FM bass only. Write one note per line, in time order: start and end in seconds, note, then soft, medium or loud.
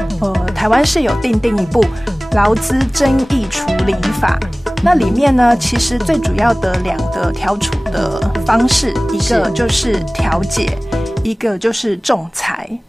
0.00 0.31 E1 loud
0.35 0.93 E1 loud
1.09 1.19 A1 medium
1.71 1.97 D1 medium
1.96 2.28 E1 medium
2.32 2.90 E1 loud
3.05 3.16 A1 medium
3.68 3.94 D1 medium
3.93 4.11 E1 medium
4.17 4.26 G1 medium
4.28 4.86 E1 loud
5.02 5.13 A1 medium
5.65 5.91 D1 medium
5.89 6.21 E1 loud
6.25 6.83 E1 loud
6.99 7.09 A1 medium
7.61 7.88 D1 medium
7.86 8.18 E1 loud
8.22 8.80 E1 loud
8.96 9.06 A1 medium
9.58 9.84 D1 medium
9.83 10.15 E1 loud
10.19 10.77 E1 loud
10.92 11.03 A1 medium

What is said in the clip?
呃，台湾是有定定一部劳资争议处理法，那里面呢，其实最主要的两个调处的方式，一个就是调解，一个就是仲裁。